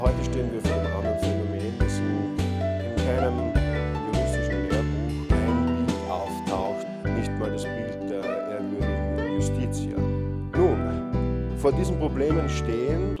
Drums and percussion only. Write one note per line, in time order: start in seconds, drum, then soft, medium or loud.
0.06 kick loud
0.06 ride medium
0.64 snare loud
0.64 ride medium
1.22 snare medium
1.22 ride soft
1.59 ride medium
1.80 kick loud
1.80 ride medium
2.38 snare medium
2.38 ride medium
2.97 snare medium
2.97 ride medium
3.55 kick loud
3.55 ride medium
4.13 snare medium
4.13 ride medium
4.72 snare medium
4.72 ride medium
5.09 ride medium
5.30 kick loud
5.30 ride medium
5.88 snare loud
5.88 ride medium
6.47 snare medium
6.47 ride medium